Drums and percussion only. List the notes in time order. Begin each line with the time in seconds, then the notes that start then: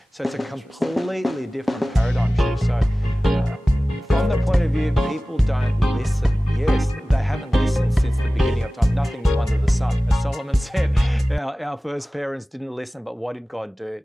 0.25 snare
0.39 snare
0.82 snare
0.96 snare
1.25 snare
1.68 snare
1.82 snare
1.96 kick, crash, cabasa
2.39 kick, closed hi-hat
2.61 cross-stick, closed hi-hat
2.82 kick, cross-stick, closed hi-hat
3.24 kick, closed hi-hat
3.46 closed hi-hat
3.67 kick, closed hi-hat
4.10 kick, closed hi-hat
4.32 closed hi-hat
4.54 kick, cross-stick, closed hi-hat
4.96 kick, open hi-hat
5.18 closed hi-hat
5.39 kick, closed hi-hat
5.82 kick, closed hi-hat
6.04 cross-stick, closed hi-hat
6.25 kick, cross-stick, closed hi-hat
6.68 kick, closed hi-hat
6.89 closed hi-hat
7.10 kick, closed hi-hat
7.53 kick, closed hi-hat
7.76 closed hi-hat
7.97 kick, cross-stick, closed hi-hat
8.39 kick, open hi-hat
8.61 closed hi-hat
8.82 kick, closed hi-hat, cabasa
9.05 cabasa
9.25 kick, closed hi-hat, cabasa
9.47 closed hi-hat, cabasa
9.68 kick, cross-stick, closed hi-hat, cabasa
9.91 cabasa
10.11 kick, closed hi-hat, cabasa
10.32 closed hi-hat, cabasa
10.54 kick, closed hi-hat, cabasa
10.76 cabasa
10.97 kick, closed hi-hat, cabasa
11.19 closed hi-hat, cabasa